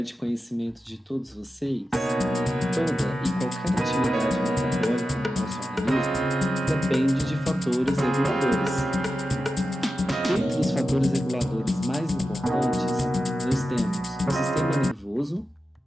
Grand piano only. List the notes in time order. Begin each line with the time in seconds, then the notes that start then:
1.92 B2 A#3 D#4 C#5
3.77 B2 A#3 D#4 B4
4.03 B2 A#3 D#4 B4
4.13 C#5
5.87 C#3 C4 D#4 D#5
5.96 F4
7.98 C#3 C4 F4 G#4
8.24 C#3 C4 F4 G4
10.09 C#3 C4 F4 D#5
10.33 B2 A#3
10.38 D#4 C#5
12.43 B2 A#3
12.48 D#4 F#4
14.27 C#3 C4
14.32 F4 D#5